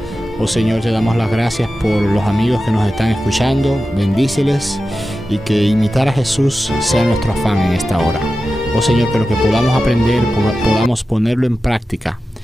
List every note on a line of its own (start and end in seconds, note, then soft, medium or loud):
0.00 0.10 D4 soft
0.00 0.11 A4 soft
0.00 0.13 A#4 medium
0.11 0.48 F1 medium
0.11 0.48 F2 medium
0.11 0.47 F2 soft
0.11 0.32 F3 medium
0.11 0.33 D4 medium
0.11 0.34 A4 medium
0.11 0.32 A4 medium
0.33 0.54 F3 soft
0.33 0.55 D4 soft
0.33 0.53 A4 soft
0.33 0.48 A#4 medium
0.46 0.56 C5 medium
0.55 0.91 F1 medium
0.55 0.90 F2 soft
0.55 0.92 F2 medium
0.55 0.75 F3 soft
0.55 0.86 A3 soft
0.55 0.86 D4 soft
0.55 0.76 D4 soft
0.55 0.75 A4 soft
0.55 0.87 A4 soft
0.55 0.66 D5 medium
0.67 0.77 E5 medium
0.76 0.97 F3 soft
0.76 0.97 D4 soft
0.76 0.97 A4 soft
0.76 1.00 G5 medium
0.98 1.35 F1 medium
0.98 1.33 F2 soft
0.98 1.35 F2 medium
0.98 1.18 F3 soft
0.98 1.29 A3 soft
0.98 1.20 D4 soft
0.98 1.30 D4 soft
0.98 1.18 A4 soft
0.98 1.30 A4 soft
0.98 1.22 F5 medium
1.19 1.41 F3 soft
1.19 1.42 D4 soft
1.19 1.40 A4 soft
1.19 1.55 C#6 medium
1.42 2.68 C#2 medium
1.42 2.68 C#2 soft
1.42 2.68 C#2 medium
1.42 2.69 E3 medium
1.42 2.68 E4 medium
1.42 3.99 A4 medium
1.54 1.84 D6 medium
1.84 2.16 A3 soft
1.84 2.16 E4 soft
1.84 2.16 A4 soft
1.84 2.06 C#6 medium
2.07 2.18 A5 medium
2.19 2.23 A#5 medium
2.29 2.60 A3 soft
2.29 2.60 E4 soft
2.29 2.61 A4 soft
2.29 2.49 A5 medium
2.49 2.63 A5 medium
2.61 2.72 A#5 medium
2.71 3.98 D2 soft
2.71 4.03 D2 medium
2.71 4.00 F3 medium
2.71 5.31 D4 medium
2.71 2.92 A5 medium
2.93 3.16 G5 medium
3.15 3.47 D4 soft
3.15 3.46 F4 soft
3.15 3.47 A4 soft
3.15 3.37 A5 medium
3.36 3.50 A#5 medium
3.48 3.59 A5 medium
3.58 3.90 D4 soft
3.58 3.90 F4 soft
3.58 3.91 A4 soft
3.58 3.80 F5 medium
4.01 4.88 G1 medium
4.01 4.86 G2 soft
4.01 4.88 G2 medium
4.01 4.90 G3 medium
4.01 4.90 A#4 medium
4.01 4.06 D5 medium
4.13 4.21 E5 medium
4.34 4.39 F5 medium
4.45 4.78 D4 soft
4.45 4.78 G4 soft
4.45 4.79 A#4 soft
4.45 4.67 G5 medium
4.68 4.81 A5 medium
4.79 4.92 G5 medium
4.90 5.35 G#1 soft
4.90 5.30 G#2 soft
4.90 5.35 G#2 medium
4.90 5.34 F3 soft
4.90 5.30 D4 soft
4.90 5.30 F4 soft
4.90 5.34 B4 soft
4.90 5.31 B4 soft
4.90 5.13 E5 medium
5.11 5.34 D5 medium
5.34 6.45 A1 medium
5.34 6.43 A2 soft
5.34 6.45 A2 soft
5.34 6.45 E3 medium
5.34 6.45 E4 medium
5.34 6.45 A4 soft
5.34 6.43 C#5 medium
5.78 6.11 A3 soft
5.78 6.11 E4 soft
5.78 6.11 A4 soft
6.23 6.55 A3 soft
6.23 6.55 E4 soft
6.23 6.56 A4 soft
6.62 7.93 A3 medium
6.62 7.94 D4 medium
6.62 7.95 F4 medium
6.67 6.87 D2 medium
6.67 6.76 D2 medium
6.67 6.78 D4 medium
6.67 6.88 A4 medium
6.67 6.88 A5 loud
6.78 6.89 F4 medium
6.88 7.09 D2 medium
6.88 6.97 D2 medium
6.88 6.98 D2 medium
6.88 7.01 D4 medium
6.88 7.10 C5 medium
6.88 7.11 C6 loud
7.01 7.12 F4 medium
7.10 7.31 D2 medium
7.10 7.20 D2 medium
7.10 7.22 D4 medium
7.10 7.18 A#4 medium
7.10 7.33 A#4 medium
7.10 7.34 A#5 medium
7.23 7.34 F4 medium
7.33 7.53 D2 medium
7.33 7.41 D2 medium
7.33 7.42 D2 medium
7.33 7.45 D4 medium
7.33 7.54 A4 medium
7.33 7.55 A4 medium
7.33 7.42 A5 medium
7.46 7.56 F4 medium
7.55 7.75 D2 medium
7.55 7.63 D2 medium
7.55 7.64 D2 medium
7.55 7.66 D4 medium
7.55 7.76 G4 medium
7.55 7.78 G4 medium
7.55 7.64 G5 medium
7.68 7.78 F4 medium
7.76 7.97 D2 medium
7.76 7.85 D2 medium
7.76 7.88 D4 medium
7.76 7.85 F4 medium
7.76 7.99 F4 medium
7.76 7.86 F5 loud
7.88 7.99 F4 medium
7.96 8.19 D2 medium
7.96 8.07 D2 medium
7.96 8.08 D2 medium
7.96 9.25 D4 medium
7.96 9.26 G4 medium
7.96 8.07 G4 medium
7.96 8.10 A#4 medium
7.96 8.21 G5 loud
8.00 8.21 G4 medium
8.10 8.21 G4 medium
8.20 8.40 D2 medium
8.20 8.29 D2 medium
8.20 8.45 A4 medium
8.20 8.44 A4 medium
8.20 8.32 A#4 medium
8.20 8.43 A5 medium
8.32 8.43 G4 medium
8.43 8.51 D2 medium
8.43 8.63 D2 medium
8.43 8.51 D2 medium
8.43 9.20 A#4 medium
8.43 8.53 A#4 medium
8.43 9.19 A#4 medium
8.43 9.20 A#5 loud
8.55 8.65 G4 medium
8.64 8.84 D2 medium
8.64 8.73 D2 medium
8.64 8.76 A#4 medium
8.77 8.87 G4 medium
8.86 9.06 D2 medium
8.86 8.95 D2 medium
8.86 8.97 A#4 medium
8.97 9.09 G4 medium
9.08 9.16 D2 medium
9.08 9.28 D2 medium
9.08 9.17 D2 medium
9.08 9.20 A#4 medium
9.19 9.30 G4 medium
9.27 9.50 C#2 medium
9.27 9.39 C#2 medium
9.27 10.55 E4 medium
9.27 10.56 A4 medium
9.27 9.50 A4 loud
9.27 9.40 A4 medium
9.27 9.53 A4 medium
9.31 9.40 C#2 medium
9.31 9.51 A5 loud
9.41 9.52 G4 medium
9.51 9.60 C#2 medium
9.51 9.72 C#2 medium
9.51 9.61 C#2 medium
9.51 9.63 A4 medium
9.51 9.76 D5 medium
9.51 9.74 D5 loud
9.51 9.75 D6 loud
9.62 9.74 G4 medium
9.73 9.93 C#2 medium
9.73 9.82 C#2 medium
9.73 9.83 C#2 medium
9.73 9.84 A4 medium
9.73 9.96 C#5 medium
9.73 9.95 C#5 medium
9.73 9.97 C#6 loud
9.85 9.96 G4 medium
9.95 10.04 C#2 medium
9.95 10.15 C#2 medium
9.95 10.05 C#2 medium
9.95 10.06 A4 medium
9.95 10.20 A#4 medium
9.95 10.18 A#4 medium
9.95 10.17 A#5 loud
10.07 10.18 G4 medium
10.17 10.25 C#2 medium
10.17 10.37 C#2 medium
10.17 10.26 C#2 medium
10.17 10.27 A4 medium
10.17 10.39 A4 medium
10.17 10.42 A4 medium
10.17 10.39 A5 loud
10.28 10.39 G4 medium
10.38 10.47 C#2 medium
10.38 10.59 C#2 medium
10.38 10.61 G4 medium
10.38 10.63 G4 medium
10.38 10.49 A4 medium
10.38 10.61 G5 loud
10.49 10.61 G4 medium
10.55 10.86 A3 medium
10.55 10.86 F4 medium
10.55 10.86 A4 medium
10.60 10.80 D2 medium
10.60 10.69 D2 medium
10.60 10.71 D4 medium
10.60 10.83 A4 loud
10.60 10.82 A5 loud
10.72 10.83 F4 medium
10.81 10.86 D2 medium
10.81 10.86 D4 medium
10.81 10.86 C5 loud
10.81 10.86 C6 loud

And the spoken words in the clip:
Oh Señor, te damos las gracias por los amigos que nos están escuchando. Bendíceles y que imitar a Jesús sea nuestro afán en esta hora. Oh Señor, que lo que podamos aprender po- podamos ponerlo en práctica